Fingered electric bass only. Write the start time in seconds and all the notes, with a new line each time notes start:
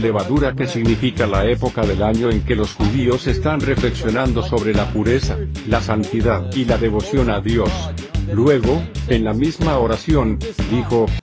Already playing: A2
0.37 C3
0.85 A2
1.16 F#2
1.34 A1
1.83 C#2
2.31 C#2
2.80 G1
3.29 E1
3.60 G#1
3.77 B1
4.26 D2
4.74 B1
5.04 E2
5.23 D2
5.71 F#2
6.20 F#2
6.68 C2
7.17 A1
7.47 C#2
7.66 E2
8.15 G2
8.64 E2
8.95 C#2
9.12 A1
9.61 C#2
10.10 C#2
10.59 G1
11.08 A1